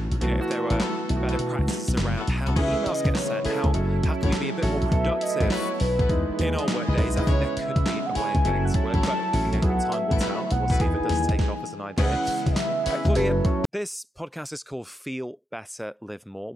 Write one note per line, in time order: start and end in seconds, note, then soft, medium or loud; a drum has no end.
0.00 0.21 E3 medium
0.00 0.21 A3 medium
0.00 0.23 C#4 medium
0.00 0.22 F#4 medium
0.11 0.20 A#1 medium
0.11 closed hi-hat soft
0.21 0.38 B1 loud
0.21 0.33 E3 medium
0.21 0.34 A3 medium
0.21 0.34 B3 medium
0.21 0.34 F#4 medium
0.21 closed hi-hat medium
0.40 0.83 E3 medium
0.40 0.84 A3 medium
0.40 0.84 B3 medium
0.40 0.84 F#4 loud
0.51 closed hi-hat medium
0.70 0.79 A1 medium
0.70 0.79 B3 medium
0.70 0.79 E4 medium
0.70 0.79 F#4 medium
0.70 0.79 A4 medium
0.70 closed hi-hat medium
0.80 1.00 B3 medium
0.80 1.00 E4 medium
0.80 1.00 F#4 medium
0.80 1.00 A4 medium
0.80 snare loud
0.80 clap medium
0.80 closed hi-hat medium
1.09 1.34 B1 medium
1.09 1.89 E3 medium
1.09 1.89 A3 medium
1.09 1.89 B3 medium
1.09 1.18 E4 medium
1.09 closed hi-hat medium
1.17 1.92 F#4 medium
1.29 1.39 B3 medium
1.29 1.39 E4 medium
1.29 1.39 F#4 medium
1.29 1.40 A4 medium
1.29 closed hi-hat soft
1.39 1.55 B2 loud
1.39 closed hi-hat medium
1.59 1.67 C#2 medium
1.68 snare medium
1.68 closed hi-hat medium
1.88 1.96 B1 medium
1.88 closed hi-hat medium
1.98 2.14 F#1 medium
1.98 snare loud
1.98 clap medium
1.98 closed hi-hat medium
2.17 2.27 B3 medium
2.17 2.27 E4 medium
2.17 2.28 F#4 medium
2.17 2.28 A4 medium
2.27 2.44 B1 medium
2.27 closed hi-hat medium
2.46 2.55 C2 medium
2.46 2.57 B3 medium
2.46 2.55 E4 medium
2.46 2.57 F#4 medium
2.46 2.57 A4 medium
2.46 closed hi-hat soft
2.56 2.73 C#2 loud
2.56 3.73 C#3 medium
2.56 3.36 E3 medium
2.56 3.73 G#3 medium
2.56 3.73 B3 medium
2.56 3.36 B3 medium
2.56 2.84 C#4 medium
2.56 3.36 C#4 medium
2.56 2.84 E4 medium
2.56 4.89 E4 medium
2.56 2.84 G#4 medium
2.56 3.36 G#4 medium
2.56 2.84 B4 loud
2.56 2.84 E5 loud
2.56 kick loud
2.56 closed hi-hat medium
2.56 crash medium
2.86 3.17 D#5 loud
2.86 muted slap bass stroke soft
2.86 closed hi-hat medium
3.05 3.14 C#3 medium
3.05 kick loud
3.05 closed hi-hat medium
3.15 3.45 C#5 loud
3.15 snare loud
3.15 clap loud
3.15 closed hi-hat medium
3.44 3.64 C#4 medium
3.44 3.64 E4 medium
3.44 3.64 G#4 medium
3.44 4.00 A4 medium
3.44 3.64 B4 medium
3.44 muted slap bass stroke soft
3.44 open hi-hat medium
3.64 3.73 C#2 medium
3.64 kick medium
3.64 closed hi-hat soft
3.74 3.99 F#1 loud
3.74 4.48 F#3 medium
3.74 4.91 F#3 medium
3.74 4.48 C#4 medium
3.74 4.91 C#4 medium
3.74 4.49 E4 medium
3.74 4.91 A4 medium
3.74 4.49 A4 medium
3.74 closed hi-hat medium
4.03 kick medium
4.03 closed hi-hat medium
4.23 4.32 A1 medium
4.23 4.33 E4 medium
4.23 4.33 F#4 medium
4.23 4.33 A4 medium
4.23 4.34 C#5 medium
4.23 kick medium
4.23 closed hi-hat medium
4.33 snare loud
4.33 clap medium
4.33 closed hi-hat medium
4.62 4.79 A1 medium
4.62 4.84 F#3 medium
4.62 4.84 C#4 medium
4.62 4.85 E4 medium
4.62 4.85 A4 medium
4.62 open hi-hat medium
4.82 4.90 A#1 medium
4.82 closed hi-hat soft
4.91 5.08 B1 loud
4.91 5.71 F#3 medium
4.91 6.08 A3 medium
4.91 5.71 B3 medium
4.91 8.41 B3 medium
4.91 6.08 E4 medium
4.91 5.71 E4 medium
4.91 5.71 A4 medium
4.91 5.24 E5 loud
4.91 kick loud
4.91 closed hi-hat medium
5.21 5.51 D#5 loud
5.21 closed hi-hat medium
5.40 5.49 A1 medium
5.40 5.49 E4 medium
5.40 5.49 F#4 medium
5.40 5.49 A4 medium
5.40 5.50 B4 medium
5.40 kick medium
5.40 closed hi-hat medium
5.50 5.70 E4 medium
5.50 5.70 F#4 medium
5.50 5.70 A4 medium
5.50 5.70 B4 medium
5.50 5.79 C#5 loud
5.50 snare loud
5.50 clap medium
5.50 closed hi-hat medium
5.80 6.05 B1 medium
5.80 6.35 B4 medium
5.80 open hi-hat medium
5.99 6.10 E4 medium
5.99 6.10 F#4 medium
5.99 6.10 A4 medium
5.99 6.10 B4 medium
5.99 kick loud
5.99 closed hi-hat soft
6.09 6.26 E2 medium
6.09 7.26 E3 medium
6.09 6.84 G#3 medium
6.09 6.84 D#4 medium
6.09 6.84 E4 medium
6.09 7.26 G#4 medium
6.09 6.84 B4 medium
6.09 7.26 D#5 medium
6.09 kick loud
6.09 closed hi-hat medium
6.29 muted slap bass stroke soft
6.39 6.55 D#2 medium
6.39 closed hi-hat medium
6.59 closed hi-hat medium
6.68 snare loud
6.68 clap medium
6.68 closed hi-hat medium
6.87 6.96 C#2 medium
6.87 6.98 E4 medium
6.87 6.98 G#4 medium
6.87 6.98 B4 medium
6.87 6.98 D#5 medium
6.97 7.14 B1 medium
6.97 7.20 G#3 medium
6.97 7.20 D#4 medium
6.97 7.20 E4 medium
6.97 7.20 B4 loud
6.97 kick medium
6.97 open hi-hat medium
7.17 7.26 C2 medium
7.17 7.26 E4 medium
7.17 7.26 G#4 medium
7.17 7.26 B4 medium
7.17 7.28 D#5 medium
7.17 closed hi-hat soft
7.27 7.44 C#2 medium
7.27 8.44 C#3 medium
7.27 8.06 G#3 medium
7.27 8.44 G#3 medium
7.27 8.07 C#4 medium
7.27 7.55 E4 loud
7.27 10.77 E4 medium
7.27 8.07 E4 medium
7.27 7.55 G#4 medium
7.27 7.55 B4 medium
7.27 8.07 B4 medium
7.27 7.55 C#5 loud
7.27 7.41 C#5 medium
7.27 kick loud
7.27 closed hi-hat medium
7.57 8.08 E5 loud
7.57 muted slap bass stroke soft
7.57 closed hi-hat medium
7.76 7.84 C#3 medium
7.76 kick medium
7.76 closed hi-hat medium
7.86 snare loud
7.86 clap medium
7.86 closed hi-hat medium
8.06 8.16 F#5 loud
8.15 8.35 E4 medium
8.15 8.35 G#4 medium
8.15 8.35 B4 medium
8.15 8.35 C#5 medium
8.15 8.67 G#5 loud
8.15 muted slap bass stroke soft
8.15 open hi-hat medium
8.35 8.43 C#2 medium
8.35 kick medium
8.35 closed hi-hat soft
8.45 8.70 F#1 loud
8.45 9.19 F#3 medium
8.45 9.61 F#3 medium
8.45 9.19 C#4 medium
8.45 9.61 C#4 medium
8.45 9.19 E4 medium
8.45 9.61 A4 medium
8.45 9.20 A4 medium
8.45 closed hi-hat medium
8.65 8.77 F#5 medium
8.74 9.04 A5 loud
8.74 kick medium
8.74 closed hi-hat medium
8.93 9.02 A1 loud
8.93 9.04 E4 medium
8.93 9.04 F#4 medium
8.93 9.04 A4 medium
8.93 9.04 C#5 medium
8.93 kick medium
8.93 closed hi-hat medium
9.04 9.50 A5 loud
9.04 snare loud
9.04 clap medium
9.04 closed hi-hat medium
9.33 9.50 A1 medium
9.33 9.55 F#3 medium
9.33 9.55 C#4 medium
9.33 9.55 E4 medium
9.33 9.56 A4 medium
9.33 open hi-hat medium
9.53 9.61 A#1 medium
9.53 closed hi-hat soft
9.62 9.79 B1 loud
9.62 10.42 F#3 medium
9.62 10.79 A3 medium
9.62 10.42 B3 medium
9.62 11.37 B3 medium
9.62 10.42 E4 medium
9.62 9.71 G#4 medium
9.62 9.94 F#5 loud
9.62 kick loud
9.62 closed hi-hat medium
9.70 10.45 A4 medium
9.92 10.53 E5 medium
9.92 closed hi-hat medium
10.11 10.20 A1 medium
10.11 10.20 E4 medium
10.11 10.20 F#4 medium
10.11 10.20 A4 medium
10.11 10.20 B4 medium
10.11 kick medium
10.11 closed hi-hat medium
10.21 10.41 E4 medium
10.21 10.41 F#4 medium
10.21 10.41 A4 medium
10.21 10.41 B4 medium
10.21 snare loud
10.21 clap medium
10.21 closed hi-hat medium
10.51 10.76 B1 loud
10.51 10.82 F#5 loud
10.51 closed hi-hat medium
10.70 10.80 E4 medium
10.70 10.81 F#4 medium
10.70 10.81 A4 medium
10.70 10.81 B4 medium
10.70 kick medium
10.70 closed hi-hat soft
10.80 10.96 E2 medium
10.80 11.31 E3 medium
10.80 11.38 E3 medium
10.80 11.31 B3 medium
10.80 11.38 D#4 medium
10.80 11.31 D#4 medium
10.80 11.38 G#4 medium
10.80 11.31 G#4 medium
10.80 11.69 G#5 loud
10.80 kick loud
10.80 closed hi-hat medium
11.00 muted slap bass stroke medium
11.09 11.26 D#2 medium
11.09 snare medium
11.09 closed hi-hat medium
11.29 kick loud
11.29 closed hi-hat medium
11.39 kick loud
11.39 snare medium
11.97 12.14 C#2 loud
11.97 13.14 C#3 medium
11.97 12.77 E3 medium
11.97 13.14 G#3 medium
11.97 13.14 B3 medium
11.97 12.77 B3 medium
11.97 12.26 C#4 medium
11.97 12.77 C#4 medium
11.97 12.26 E4 medium
11.97 13.14 E4 medium
11.97 12.26 G#4 medium
11.97 12.77 G#4 medium
11.97 12.26 B4 loud
11.97 12.48 F#5 loud
11.97 kick loud
11.97 closed hi-hat medium
11.97 crash loud
11.97 tambourine medium
12.27 muted slap bass stroke medium
12.27 closed hi-hat medium
12.27 tambourine medium
12.46 12.55 C#3 medium
12.46 kick medium
12.46 closed hi-hat medium
12.52 12.59 D#5 medium
12.56 13.17 E5 medium
12.56 snare loud
12.56 clap medium
12.56 closed hi-hat medium
12.56 tambourine loud
12.86 13.06 C#4 medium
12.86 13.06 E4 medium
12.86 13.06 G#4 medium
12.86 13.06 B4 medium
12.86 muted slap bass stroke soft
12.86 open hi-hat medium
12.86 tambourine medium
13.05 13.14 C#2 medium
13.05 kick loud
13.05 closed hi-hat soft
13.15 13.40 F#1 loud
13.15 13.41 F#3 medium
13.15 13.65 F#3 medium
13.15 13.41 C#4 medium
13.15 13.65 C#4 medium
13.15 13.65 E4 medium
13.15 13.41 E4 medium
13.15 13.65 A4 medium
13.15 13.41 A4 medium
13.15 13.47 B4 medium
13.15 closed hi-hat medium
13.15 tambourine medium
13.44 13.65 F#3 medium
13.44 13.65 C#4 medium
13.44 13.65 E4 medium
13.44 13.65 A4 medium
13.44 13.65 C#5 medium
13.44 kick loud
13.44 closed hi-hat medium